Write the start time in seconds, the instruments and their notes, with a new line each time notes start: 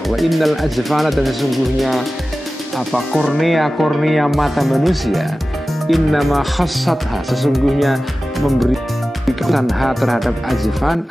Already playing: riser
0.05 synth pluck D5, muted clean electric guitar stroke, kick, snare, closed hi-hat, shaker
0.18 clean electric guitar A#3 D4 F4, synth pluck D#5, snare, shaker
0.31 clean electric guitar A#3 D4 F4, snare, clap, open hi-hat, shaker
0.45 muted clean electric guitar stroke, snare, shaker
0.58 synth pluck D5, muted clean electric guitar stroke, kick, snare, clap, closed hi-hat, shaker
0.72 clean electric guitar A#3 D4 F4, snare, shaker
0.85 clean electric guitar A#3 D4 F4, snare, open hi-hat, shaker
0.99 muted clean electric guitar stroke, snare, shaker
1.12 grand piano A#3 D4 F4, synth pluck C5, muted clean electric guitar stroke, kick, snare, closed hi-hat, shaker
1.25 clean electric guitar A#3 D4 F4, synth pluck D5, snare, shaker
1.39 muted clean electric guitar stroke, snare, open hi-hat, shaker
1.52 muted clean electric guitar stroke, snare, shaker
1.66 synth pluck C5, muted clean electric guitar stroke, kick, snare, clap, closed hi-hat, shaker
1.79 clean electric guitar A#3 D4 F4, snare, shaker
1.92 clean electric guitar C4 D#4 G4, grand piano C4 D#4 G4, snare, open hi-hat, shaker
2.06 muted clean electric guitar stroke, snare, shaker
2.19 synth pluck C5, muted clean electric guitar stroke, kick, snare, closed hi-hat, shaker
2.32 clean electric guitar C4 D#4 G4, synth pluck D5, snare, shaker
2.46 clean electric guitar C4 D#4 G4, snare, clap, open hi-hat, shaker
2.59 muted clean electric guitar stroke, snare, shaker
2.73 synth pluck C5, muted clean electric guitar stroke, snare, clap, closed hi-hat, shaker
2.86 clean electric guitar C4 D#4 G4, snare, shaker
2.99 clean electric guitar C4 D#4 G4, grand piano C4 D#4 G4, open hi-hat, shaker
3.13 grand piano C4 D#4 F4, muted clean electric guitar stroke, shaker
3.26 grand piano A#3 D4 F4, synth pluck D5, muted clean electric guitar stroke
3.40 clean electric guitar D4 F4 A#4, synth pluck D#5
3.53 grand piano A#3 D4 F4, muted clean electric guitar stroke
3.66 muted clean electric guitar stroke
3.80 grand piano A#3 D4 F4, synth pluck D5, muted clean electric guitar stroke
3.93 clean electric guitar D4 F4 A#4
4.06 grand piano A#3 D4 F4, clean electric guitar D4 F4 A#4
4.20 muted clean electric guitar stroke
4.33 fingered electric bass D#2, synth pluck D#5, muted clean electric guitar stroke, kick, closed hi-hat, crash, shaker
4.47 grand piano A#3 D#4 F4 G4, clean electric guitar A#3 F4 G4, shaker
4.60 fingered electric bass D#3, clean electric guitar A#3 F4 G4, clap, open hi-hat, shaker
4.74 synth pluck F5, muted clean electric guitar stroke, shaker
4.87 fingered electric bass D#2, muted clean electric guitar stroke, kick, clap, closed hi-hat, shaker
5.00 clean electric guitar A#3 F4 G4, shaker
5.14 fingered electric bass D#3, clean electric guitar A#3 F4 G4, synth pluck F5, open hi-hat, shaker
5.27 muted clean electric guitar stroke, shaker
5.40 fingered electric bass D#2, grand piano A#3 D#4 F4 G4, muted clean electric guitar stroke, kick, closed hi-hat, shaker
5.54 clean electric guitar A#3 F4 G4, synth pluck D#5, shaker
5.67 fingered electric bass D#3, grand piano A#3 D#4 F4 A#4, open hi-hat, shaker
5.81 synth pluck D#5, muted clean electric guitar stroke, shaker
5.94 fingered electric bass G2, grand piano A#3 D#4 F4 G4, muted clean electric guitar stroke, kick, clap, closed hi-hat, shaker
6.07 clean electric guitar A#3 F4 G4, shaker
6.21 fingered electric bass A#1, clean electric guitar A#3 F4 G4, clap, open hi-hat, shaker
6.34 muted clean electric guitar stroke, shaker
6.47 fingered electric bass C2, synth pluck C5, muted clean electric guitar stroke, kick, closed hi-hat, shaker
6.61 clean electric guitar C4 D#4 G4, shaker
6.74 fingered electric bass C3, clean electric guitar C4 D#4 G4, clap, open hi-hat, shaker
6.88 synth pluck D#5, muted clean electric guitar stroke, shaker
7.01 fingered electric bass C2, muted clean electric guitar stroke, kick, clap, closed hi-hat, shaker
7.14 clean electric guitar C4 D#4 G4, shaker
7.28 fingered electric bass C3, clean electric guitar C4 D#4 G4, grand piano C4 D#4 G4 C5, synth pluck D#5, open hi-hat, shaker
7.41 muted clean electric guitar stroke, shaker
7.55 fingered electric bass C2, grand piano C4 D#4 G4 D#5, muted clean electric guitar stroke, kick, closed hi-hat, shaker
7.68 clean electric guitar C4 D#4 G4, shaker
7.81 fingered electric bass C3, grand piano C4 D#4 G4 C5, synth pluck D#5, muted clean electric guitar stroke, open hi-hat, shaker
7.95 muted clean electric guitar stroke, shaker
8.08 fingered electric bass D#2, muted clean electric guitar stroke, kick, clap, closed hi-hat, shaker
8.21 grand piano C4 D#4 G4 C5, clean electric guitar C4 D#4 G4, shaker
8.35 fingered electric bass G#1, clean electric guitar C4 D#4 G4, synth pluck C5, clap, open hi-hat, shaker
8.48 muted clean electric guitar stroke, shaker
8.62 fingered electric bass A#1, synth pluck D5, muted clean electric guitar stroke, kick, closed hi-hat, shaker
8.75 clean electric guitar F3 A#3 D4, grand piano D4 F4 A#4 D5, shaker
8.88 fingered electric bass A#2, clean electric guitar F3 A#3 D4, clap, open hi-hat, shaker
9.02 synth pluck F5, muted clean electric guitar stroke, shaker
9.15 fingered electric bass A#1, muted clean electric guitar stroke, kick, clap, closed hi-hat, shaker
9.29 clean electric guitar F3 A#3 D4, shaker
9.42 fingered electric bass A#2, clean electric guitar F3 A#3 D4, synth pluck F5, open hi-hat, shaker
9.56 muted clean electric guitar stroke, shaker
9.69 fingered electric bass A#1, grand piano D4 F4 A#4 C5, muted clean electric guitar stroke, kick, closed hi-hat, shaker
9.82 clean electric guitar F3 A#3 D4, synth pluck D5, shaker
9.96 fingered electric bass A#2, grand piano D4 F4 A#4 D5, muted clean electric guitar stroke, open hi-hat, shaker
10.09 synth pluck D5, muted clean electric guitar stroke, shaker
10.23 fingered electric bass D2, grand piano D4 F4 A#4 F5, muted clean electric guitar stroke, kick, clap, closed hi-hat, shaker
10.36 clean electric guitar F3 A#3 D4, shaker
10.49 fingered electric bass C2, clean electric guitar C4 D#4 G4, grand piano D#4 G4 C5 D#5, clap, open hi-hat, shaker
10.63 muted clean electric guitar stroke, shaker
10.76 synth pluck C5, muted clean electric guitar stroke, kick, closed hi-hat, shaker
10.89 clean electric guitar C4 D#4 G4, shaker